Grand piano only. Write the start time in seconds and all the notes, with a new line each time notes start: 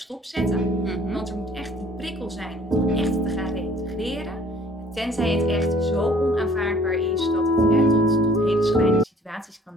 0.36 B1 G#3 B3 E4
2.71 B1 A3 C4 D#4
5.18 E2 G#3 B3 E4
7.58 A1 G#3 C#4 E4
8.75 A1 F#3 B3 D#4